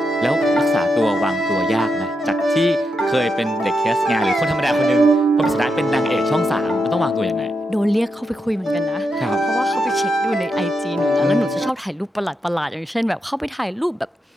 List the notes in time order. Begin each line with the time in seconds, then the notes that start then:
Already playing: E3 D4 E4 G4 A4 E5
0.34 E4
0.41 D3 D4 D5
0.56 high woodblock
1.01 E4 E5
1.09 E4
1.17 E4, low woodblock
1.26 E4
1.33 E4
1.39 E4
1.45 E4
1.55 E4
1.61 E4
1.68 E4
1.78 E4 E5, high woodblock
2.18 E5
2.23 D4 D5
2.39 D4 D5, low woodblock
2.93 A4
2.99 G3 G4 G5, high woodblock
3.46 A5
3.60 A4 A5, low woodblock
4.03 G4 A4
4.07 G5
4.21 E4 E5, high woodblock
4.67 D4 D5
4.76 D4
4.83 D4, low woodblock
4.92 D4
4.98 D4
5.04 D4
5.38 C4
5.42 A2 A3 A4, high woodblock
5.76 E3
6.06 A3, high woodblock, low woodblock
6.38 C4
6.70 E4, high woodblock
8.63 D4 D5
9.11 E4 E5
9.26 G3 G4 G5
9.73 A4 A5
9.87 G4 G5
10.33 E5
10.50 D4 D5
10.92 E4
10.97 D3 D4 D5
11.60 C4 C5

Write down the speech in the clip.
แล้วรักษาตัววางตัวยากไหมจากที่เคยเป็นเด็กแคสงานหรือคนธรรมดาคนหนึง พอเป็นสถานะเป็นนางเอกช่องสามมันต้องวางตัวยังไง โดนเรียกเข้าไปคุยเหมือนกันนะ ครับเพราะว่าเขาไปเช็คดูใน IG หนูนะ แล้วหนูจะชอบถ่ายรูปประหลาดประหลาดๆอย่างเช่นแบบเข้าไปถ่ายรูปแบบ